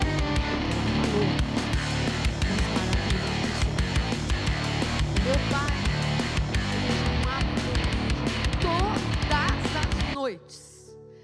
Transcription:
Already playing: overdriven electric guitar G2 D3 G3
0.02 picked electric bass G1, distorted electric guitar G2 D3, lead electric guitar D#4, kick, crash
0.18 picked electric bass C#2, distorted electric guitar G2 D3, lead electric guitar D4, kick
0.27 distorted electric guitar G2 D3
0.36 picked electric bass D1, distorted electric guitar D2 A2 D3, kick, crash
0.51 picked electric bass D1, distorted electric guitar D2 A2
0.62 distorted electric guitar D2 A2
0.70 picked electric bass D1, distorted electric guitar D2 A2, crash
0.86 picked electric bass D1, distorted electric guitar D2 A2, overdriven electric guitar D3
0.95 distorted electric guitar D2 A2
1.04 picked electric bass D1, distorted electric guitar D2 A2, snare, crash
1.21 picked electric bass D1, distorted electric guitar D2 A2
1.30 distorted electric guitar D2 A2
1.39 picked electric bass D1, distorted electric guitar D2 A2, kick, crash
1.56 picked electric bass D1, distorted electric guitar D2 A2, snare
1.61 distorted electric guitar D2 A2
1.67 distorted electric guitar D2 A2
1.73 picked electric bass D1, distorted electric guitar D2, kick, crash
1.91 crash
2.06 picked electric bass D#1, distorted electric guitar D#2, snare, crash
2.25 picked electric bass D1, distorted electric guitar D2, kick, crash
2.42 picked electric bass F#1, distorted electric guitar F#2, kick, crash
2.58 picked electric bass A1, distorted electric guitar A2, kick, crash
2.76 picked electric bass D1, distorted electric guitar D2, snare, crash
2.93 picked electric bass G1, distorted electric guitar G2, kick, crash
3.10 picked electric bass D1, distorted electric guitar D2, kick, crash
3.27 crash
3.43 picked electric bass D#1, distorted electric guitar D#2, snare, crash
3.62 picked electric bass D1, distorted electric guitar D2, kick, crash
3.78 picked electric bass F#1, distorted electric guitar F#2, kick, crash
3.94 picked electric bass A1, distorted electric guitar A2, kick, crash
4.12 picked electric bass D1, distorted electric guitar D2, snare, crash
4.29 picked electric bass G1, distorted electric guitar G2, kick, crash
4.46 picked electric bass D1, distorted electric guitar D2, kick, crash
4.64 crash
4.82 picked electric bass D#1, distorted electric guitar D#2, snare, crash
4.99 picked electric bass D1, distorted electric guitar D2, kick, crash
5.16 picked electric bass F#1, distorted electric guitar F#2, kick, crash
5.33 picked electric bass A1, distorted electric guitar A2, kick, crash
5.51 picked electric bass D1, distorted electric guitar D2, snare, crash
5.68 picked electric bass G1, distorted electric guitar G2, kick, crash
5.85 picked electric bass D1, distorted electric guitar D2, kick, crash
6.02 crash
6.19 picked electric bass D#1, distorted electric guitar D#2, snare, crash
6.37 picked electric bass D1, distorted electric guitar D2, kick, crash
6.54 picked electric bass G1, distorted electric guitar G2, kick, crash
6.72 crash
6.88 picked electric bass D#1, distorted electric guitar D#2, snare
7.06 floor tom
7.23 picked electric bass D1, distorted electric guitar D2 A2 D3, kick, china
7.41 picked electric bass D1, distorted electric guitar D2 A2, overdriven electric guitar D3, kick
7.57 picked electric bass F#1, distorted electric guitar D2 A2, overdriven electric guitar D3, snare, china
7.75 picked electric bass D1, distorted electric guitar D2 A2 D3, kick
7.84 kick
7.92 picked electric bass D1, distorted electric guitar D2 A2, overdriven electric guitar D3, kick, china
8.09 picked electric bass C2, distorted electric guitar D2 A2, overdriven electric guitar D3, kick
8.26 picked electric bass D1, distorted electric guitar D2 A2 D3, snare, china
8.43 picked electric bass A1, distorted electric guitar D2 A2, overdriven electric guitar D3, kick
8.53 kick
8.60 picked electric bass A1, distorted electric guitar D2 A2 D3, kick, china
8.78 picked electric bass D1, distorted electric guitar D2 A2, overdriven electric guitar D3, kick
8.94 picked electric bass D1, distorted electric guitar D2 A2, overdriven electric guitar D3, snare, china
9.11 picked electric bass F#1, distorted electric guitar D2 A2 D3, kick
9.22 kick
9.29 picked electric bass F#1, distorted electric guitar F#2 C#3 F#3, kick, china
9.47 picked electric bass F#1, distorted electric guitar F#2 C#3, overdriven electric guitar F#3, kick
9.64 picked electric bass G1, distorted electric guitar G2 D3 G3, snare, china
9.82 picked electric bass C2, distorted electric guitar G2 D3, overdriven electric guitar G3, kick
9.92 kick
9.99 picked electric bass D1, distorted electric guitar D2 A2 D3, kick, china

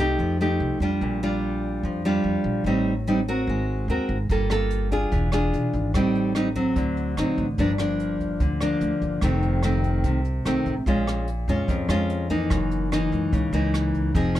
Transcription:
Already playing: upright bass C2, nylon-string guitar C3
0.00 nylon-string guitar A3 D#4 G4
0.19 upright bass F2, nylon-string guitar F3
0.41 nylon-string guitar A3 D#4 G4
0.60 upright bass C2
0.80 upright bass F2, nylon-string guitar G3 D4 F4
1.01 upright bass A#1, nylon-string guitar A#2
1.23 nylon-string guitar G3 D4 F4
1.83 upright bass F2, nylon-string guitar F3
2.05 nylon-string guitar G3 D4 F4
2.24 upright bass F2
2.44 upright bass A#1
2.64 upright bass A1, nylon-string guitar A2 G3 C4 D#4
3.07 nylon-string guitar G3 C4 D#4
3.28 nylon-string guitar C4 F#4 A#4
3.47 upright bass G#1, nylon-string guitar G#3
3.88 upright bass D#2, nylon-string guitar C4 F#4 A#4
4.09 upright bass G#1
4.29 upright bass G1, nylon-string guitar G3 A#3 F4 A4, kick, closed hi-hat
4.50 nylon-string guitar A#3 F4 A4, cross-stick, closed hi-hat
4.70 closed hi-hat
4.91 nylon-string guitar D4 F4 G#4, kick, closed hi-hat
5.12 upright bass E1, nylon-string guitar E3, kick, closed hi-hat
5.32 nylon-string guitar D4 F4 G#4, cross-stick, closed hi-hat
5.53 upright bass B1, closed hi-hat
5.73 upright bass G#1, kick, closed hi-hat
5.94 upright bass A1, nylon-string guitar A2 G3 C4 D#4, kick, cross-stick, closed hi-hat
6.15 closed hi-hat
6.35 nylon-string guitar G3 C4 D#4, cross-stick, closed hi-hat
6.56 nylon-string guitar F#3 C4, kick, closed hi-hat
6.76 upright bass D2, nylon-string guitar D3, kick, closed hi-hat
6.97 closed hi-hat
7.17 upright bass A1, nylon-string guitar F#3 C4 D#4, cross-stick, closed hi-hat
7.38 upright bass A1, kick, closed hi-hat
7.58 upright bass G1, nylon-string guitar G2 F3 A#3 D4, kick, closed hi-hat
7.78 nylon-string guitar F3 A#3 D4, cross-stick, closed hi-hat
8.00 closed hi-hat
8.20 kick, closed hi-hat
8.40 upright bass D2, nylon-string guitar D3, kick, closed hi-hat
8.61 nylon-string guitar F3 A#3 D4, cross-stick, closed hi-hat
8.81 upright bass D2, closed hi-hat
9.02 upright bass G1, kick, closed hi-hat
9.21 upright bass F1, nylon-string guitar F2 D#3 A3 C4, kick, cross-stick, closed hi-hat
9.42 closed hi-hat
9.63 nylon-string guitar D#3 A3 C4, cross-stick, closed hi-hat
9.84 kick, closed hi-hat
10.04 upright bass C2, nylon-string guitar C3, kick, closed hi-hat
10.25 closed hi-hat
10.45 upright bass C2, nylon-string guitar D#3 A3 C4, cross-stick, closed hi-hat
10.66 upright bass A1, kick, closed hi-hat
10.86 upright bass A#1, nylon-string guitar A#2 G#3 C#4 F4, kick, closed hi-hat
11.07 cross-stick, closed hi-hat
11.27 closed hi-hat
11.48 upright bass F2, nylon-string guitar G#3 C#4 F4, kick, closed hi-hat
11.68 upright bass F2, nylon-string guitar F2, kick, closed hi-hat
11.88 upright bass F2, nylon-string guitar G#3 C#4 F4, cross-stick, closed hi-hat
12.10 closed hi-hat
12.30 nylon-string guitar E3 A#3 D#4, kick, closed hi-hat
12.50 upright bass F#1, nylon-string guitar F#2, kick, cross-stick, closed hi-hat
12.71 closed hi-hat
12.92 nylon-string guitar E3 A#3 D#4, cross-stick, closed hi-hat
13.12 upright bass C#2, kick, closed hi-hat
13.33 upright bass C#2, nylon-string guitar C#3, kick, closed hi-hat
13.52 upright bass C#2, nylon-string guitar E3 A#3 D#4, closed hi-hat
13.74 cross-stick, closed hi-hat
13.94 kick, closed hi-hat
14.15 upright bass F1, nylon-string guitar F3 C4 D#4 G#4, kick, closed hi-hat
14.35 cross-stick

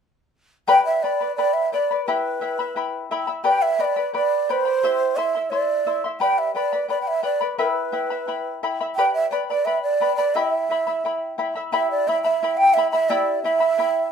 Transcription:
0.68 charango G4 B4 D5 G5 B5, quena G5
0.85 quena E5
1.03 charango B4 D5 G5 B5, quena D5
1.21 charango B4 D5 B5
1.36 charango B4 D5 G5 B5, quena D5
1.53 quena E5
1.72 charango B4 D5 G5 B5, quena D5
1.91 charango B4 D5 B5
2.05 charango E4 G4 E5 G5 B5, quena B4
2.41 charango E4 E5 G5 B5
2.59 charango E4 E5 B5
2.76 charango E4 E5 G5 B5
3.11 charango E4 E5 G5 B5
3.27 charango E4 E5 B5
3.44 charango G4 B4 D5 G5 B5, quena G5
3.62 quena E5
3.79 charango B4 D5 G5 B5, quena D#5
3.84 quena D5
3.96 charango B4 D5 B5
4.14 charango B4 D5 G5 B5, quena D5
4.49 charango B4 D5 G5 B5, quena C5
4.65 charango B4 D5 B5
4.83 charango E4 G4 C5 E5 C6
5.17 charango E4 C5 E5 C6, quena E5
5.35 charango E4 E5 C6
5.50 charango E4 C5 E5 C6, quena D5
5.87 charango E4 C5 E5 C6
6.04 charango E4 E5 C6
6.20 charango G4 B4 D5 G5 B5, quena G5
6.38 quena E5
6.55 charango B4 D5 G5 B5, quena D5
6.73 charango B4 D5 B5
6.88 charango B4 D5 G5 B5, quena D5
7.01 quena G5
7.08 quena E5
7.23 charango B4 D5 G5 B5, quena D5
7.41 charango B4 D5 B5
7.58 charango E4 B4 E5 G5 B5, quena B4
7.92 charango E4 E5 G5 B5
8.10 charango E4 E5 B5
8.28 charango E4 E5 G5 B5
8.63 charango E4 E5 G5 B5
8.81 charango E4 E5 B5
8.96 charango G4 B4 D5 G5 B5, quena G5
9.14 quena E5
9.31 charango B4 D5 G5 B5, quena D5
9.48 charango B4 D5 B5, quena D5
9.65 charango B4 D5 G5 B5, quena E5
9.83 quena D5
10.00 charango B4 D5 G5 B5
10.17 charango B4 D5 B5, quena D5
10.35 charango E4 G4 E5 G5 B5, quena D#5
10.49 quena E5
10.70 charango E4 E5 G5 B5
10.87 charango E4 E5 B5
11.05 charango E4 E5 G5 B5
11.38 charango E4 E5 G5 B5
11.56 charango E4 E5 B5
11.72 charango E4 G4 E5 G5 B5, quena E5
11.91 quena D5
12.07 charango E4 E5 G5 B5, quena E5
12.23 charango E4 E5 B5, quena E5
12.43 charango E4 E5 G5 B5
12.57 quena G5
12.74 charango E4 E5 G5, quena E5
12.78 charango B5
12.91 charango E4 E5 B5, quena E5
13.10 charango E4 G4 E5 G5 B5, quena D5
13.43 charango E4 E5 G5 B5, quena E5
13.60 charango E4 E5 B5
13.78 charango E4 E5 G5 B5

